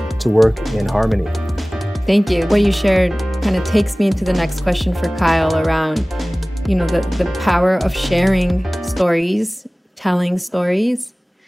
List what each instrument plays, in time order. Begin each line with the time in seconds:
Already playing: string machine C4 F4 G4 D5
0.11 kick, closed hi-hat
0.42 wobble bass G1, kick, open hi-hat
0.57 wobble bass F1, grand piano D4 G4 A#4 C5, closed hi-hat
0.65 snare
0.80 closed hi-hat
0.89 cross-stick, open hi-hat
1.03 closed hi-hat
1.12 string machine A#3, kick
1.26 wobble bass D#2, grand piano D#4 F4 G4 D5
1.35 grand piano D#4 F4 G4 D5, cross-stick, open hi-hat
1.49 kick, closed hi-hat
1.58 cross-stick, snare
1.72 wobble bass D#2, grand piano D#4 F4 G4 D5
1.81 wobble bass G2, grand piano D#4 F4 G4 D5, open hi-hat
1.95 kick, open hi-hat
2.27 wobble bass A#1, grand piano D#4 F4 G4 F5, kick, snare, open hi-hat
2.41 wobble bass A#1, grand piano D#4 F4 G4 D5, closed hi-hat
2.50 snare
2.64 grand piano D#4 F4 G4 D5, kick, closed hi-hat
2.73 cross-stick, open hi-hat
2.88 closed hi-hat
2.96 string machine A#3 D4 D#4, kick
3.11 wobble bass C2, grand piano D#4 G4 A#4 C5
3.19 grand piano D#4 G4 A#4 C5, cross-stick, open hi-hat
3.34 closed hi-hat
3.42 cross-stick, snare
3.57 wobble bass C2, grand piano D#4 G4 A#4 C5
3.65 wobble bass D#2, grand piano D#4 G4 A#4 C5, open hi-hat
3.80 kick, closed hi-hat
4.11 wobble bass A#1, kick, open hi-hat
4.26 wobble bass G1, grand piano D#4 G4 A#4 C5, closed hi-hat
4.35 snare
4.49 closed hi-hat
4.58 cross-stick, open hi-hat
4.72 closed hi-hat
4.81 string machine C4 F4 A4, kick
4.95 wobble bass D2, grand piano D4 F4 A4 C5
5.04 grand piano D4 F4 A4 C5, cross-stick, open hi-hat
5.18 kick, closed hi-hat
5.27 cross-stick, snare
5.41 wobble bass D2, grand piano D4 F4 A4 C5
5.50 wobble bass F2, grand piano D4 F4 A4 C5, open hi-hat
5.64 kick, open hi-hat
5.96 wobble bass C2, kick, snare, open hi-hat
6.11 wobble bass A1, grand piano D4 F4 A4 C5, closed hi-hat
6.20 snare
6.34 kick, closed hi-hat
6.43 cross-stick, open hi-hat
6.57 closed hi-hat
6.65 string machine G4 D5, kick
6.80 wobble bass A#1, grand piano D4 G4 A#4 C5
6.88 grand piano D4 G4 A#4 C5, cross-stick, open hi-hat
7.03 closed hi-hat
7.12 cross-stick, snare
7.26 wobble bass A#1, grand piano D4 G4 A#4 C5
7.35 wobble bass D2, grand piano D4 G4 A#4 C5, open hi-hat
7.49 kick, closed hi-hat
7.81 wobble bass G1, kick, open hi-hat
7.95 wobble bass F1, grand piano D4 G4 A#4 C5, closed hi-hat
8.04 snare
8.18 closed hi-hat
8.27 cross-stick, open hi-hat
8.41 closed hi-hat
8.50 string machine A#3 F4, kick
8.65 wobble bass D#2, grand piano D#4 F4 G4 D5
8.73 grand piano D#4 F4 G4 D5, cross-stick, open hi-hat
8.88 kick, closed hi-hat
8.96 cross-stick, snare